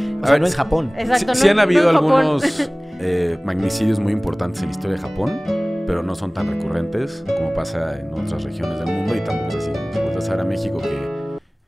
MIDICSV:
0, 0, Header, 1, 2, 480
1, 0, Start_track
1, 0, Key_signature, 3, "major"
1, 0, Tempo, 1111111
1, 602, Time_signature, 2, 2, 24, 8
1, 1563, Tempo, 961538
1, 2043, Tempo, 904977
1, 3963, Tempo, 881057
1, 5698, End_track
2, 0, Start_track
2, 0, Title_t, "Nylon-string guitar"
2, 0, Program_c, 0, 24
2, 0, Note_on_c, 0, 50, 60
2, 0, Note_on_c, 0, 56, 45
2, 0, Note_on_c, 0, 64, 52
2, 0, Note_on_c, 0, 71, 73
2, 100, Note_off_c, 0, 71, 0
2, 103, Note_off_c, 0, 64, 0
2, 105, Note_off_c, 0, 56, 0
2, 107, Note_off_c, 0, 50, 0
2, 117, Note_on_c, 0, 69, 76
2, 124, Note_on_c, 0, 49, 53
2, 280, Note_on_c, 0, 57, 49
2, 446, Note_off_c, 0, 57, 0
2, 450, Note_on_c, 0, 57, 41
2, 453, Note_on_c, 0, 64, 47
2, 584, Note_off_c, 0, 69, 0
2, 591, Note_off_c, 0, 49, 0
2, 593, Note_off_c, 0, 57, 0
2, 594, Note_off_c, 0, 64, 0
2, 605, Note_on_c, 0, 52, 59
2, 607, Note_on_c, 0, 68, 70
2, 770, Note_on_c, 0, 59, 46
2, 931, Note_on_c, 0, 64, 40
2, 1096, Note_on_c, 0, 66, 42
2, 1256, Note_off_c, 0, 59, 0
2, 1262, Note_on_c, 0, 59, 42
2, 1322, Note_off_c, 0, 68, 0
2, 1417, Note_off_c, 0, 64, 0
2, 1422, Note_on_c, 0, 64, 40
2, 1548, Note_off_c, 0, 52, 0
2, 1551, Note_on_c, 0, 45, 56
2, 1554, Note_off_c, 0, 59, 0
2, 1556, Note_on_c, 0, 57, 46
2, 1565, Note_off_c, 0, 66, 0
2, 1565, Note_on_c, 0, 69, 86
2, 1567, Note_off_c, 0, 64, 0
2, 1568, Note_on_c, 0, 61, 69
2, 2022, Note_off_c, 0, 45, 0
2, 2025, Note_off_c, 0, 57, 0
2, 2032, Note_on_c, 0, 50, 54
2, 2039, Note_on_c, 0, 54, 43
2, 2042, Note_on_c, 0, 62, 49
2, 2265, Note_off_c, 0, 69, 0
2, 2267, Note_off_c, 0, 61, 0
2, 2290, Note_off_c, 0, 62, 0
2, 2292, Note_on_c, 0, 71, 77
2, 2296, Note_on_c, 0, 62, 64
2, 2401, Note_off_c, 0, 62, 0
2, 2404, Note_off_c, 0, 71, 0
2, 2406, Note_on_c, 0, 74, 85
2, 2411, Note_on_c, 0, 66, 72
2, 2502, Note_off_c, 0, 54, 0
2, 2503, Note_off_c, 0, 50, 0
2, 2504, Note_on_c, 0, 52, 56
2, 2512, Note_on_c, 0, 56, 48
2, 2518, Note_on_c, 0, 62, 50
2, 2519, Note_off_c, 0, 66, 0
2, 2519, Note_off_c, 0, 74, 0
2, 2521, Note_on_c, 0, 73, 96
2, 2528, Note_on_c, 0, 64, 71
2, 2983, Note_off_c, 0, 52, 0
2, 2988, Note_off_c, 0, 73, 0
2, 2989, Note_off_c, 0, 56, 0
2, 2989, Note_on_c, 0, 52, 59
2, 2990, Note_off_c, 0, 64, 0
2, 2992, Note_off_c, 0, 62, 0
2, 3001, Note_on_c, 0, 56, 52
2, 3007, Note_on_c, 0, 71, 86
2, 3012, Note_on_c, 0, 62, 68
2, 3459, Note_off_c, 0, 52, 0
2, 3462, Note_on_c, 0, 45, 60
2, 3466, Note_off_c, 0, 71, 0
2, 3466, Note_on_c, 0, 52, 49
2, 3467, Note_off_c, 0, 62, 0
2, 3468, Note_off_c, 0, 56, 0
2, 3476, Note_on_c, 0, 61, 48
2, 3478, Note_on_c, 0, 73, 94
2, 3482, Note_on_c, 0, 64, 71
2, 3937, Note_off_c, 0, 45, 0
2, 3940, Note_off_c, 0, 52, 0
2, 3941, Note_on_c, 0, 44, 60
2, 3945, Note_off_c, 0, 61, 0
2, 3950, Note_on_c, 0, 52, 47
2, 3955, Note_on_c, 0, 62, 51
2, 4177, Note_off_c, 0, 73, 0
2, 4180, Note_off_c, 0, 64, 0
2, 4197, Note_on_c, 0, 66, 69
2, 4198, Note_on_c, 0, 74, 99
2, 4311, Note_off_c, 0, 66, 0
2, 4319, Note_off_c, 0, 74, 0
2, 4325, Note_on_c, 0, 78, 99
2, 4333, Note_on_c, 0, 69, 81
2, 4416, Note_off_c, 0, 44, 0
2, 4420, Note_off_c, 0, 52, 0
2, 4423, Note_off_c, 0, 62, 0
2, 4428, Note_on_c, 0, 45, 69
2, 4436, Note_on_c, 0, 52, 59
2, 4440, Note_off_c, 0, 69, 0
2, 4441, Note_off_c, 0, 78, 0
2, 4441, Note_on_c, 0, 61, 60
2, 4443, Note_on_c, 0, 76, 102
2, 4454, Note_on_c, 0, 69, 87
2, 4560, Note_off_c, 0, 76, 0
2, 4561, Note_off_c, 0, 69, 0
2, 4562, Note_on_c, 0, 78, 104
2, 4572, Note_on_c, 0, 69, 84
2, 4669, Note_off_c, 0, 78, 0
2, 4671, Note_on_c, 0, 76, 112
2, 4682, Note_off_c, 0, 69, 0
2, 4685, Note_on_c, 0, 68, 79
2, 4799, Note_off_c, 0, 68, 0
2, 4801, Note_off_c, 0, 76, 0
2, 4803, Note_on_c, 0, 74, 101
2, 4810, Note_on_c, 0, 66, 85
2, 4898, Note_off_c, 0, 45, 0
2, 4904, Note_off_c, 0, 52, 0
2, 4905, Note_on_c, 0, 45, 73
2, 4911, Note_on_c, 0, 52, 57
2, 4913, Note_off_c, 0, 61, 0
2, 4920, Note_on_c, 0, 61, 56
2, 4920, Note_on_c, 0, 73, 102
2, 4922, Note_off_c, 0, 66, 0
2, 4926, Note_off_c, 0, 74, 0
2, 4928, Note_on_c, 0, 64, 76
2, 5377, Note_off_c, 0, 45, 0
2, 5378, Note_off_c, 0, 52, 0
2, 5380, Note_off_c, 0, 73, 0
2, 5380, Note_on_c, 0, 49, 74
2, 5382, Note_off_c, 0, 64, 0
2, 5385, Note_off_c, 0, 61, 0
2, 5385, Note_on_c, 0, 52, 64
2, 5394, Note_on_c, 0, 61, 61
2, 5397, Note_on_c, 0, 76, 127
2, 5404, Note_on_c, 0, 68, 90
2, 5698, Note_off_c, 0, 49, 0
2, 5698, Note_off_c, 0, 52, 0
2, 5698, Note_off_c, 0, 61, 0
2, 5698, Note_off_c, 0, 68, 0
2, 5698, Note_off_c, 0, 76, 0
2, 5698, End_track
0, 0, End_of_file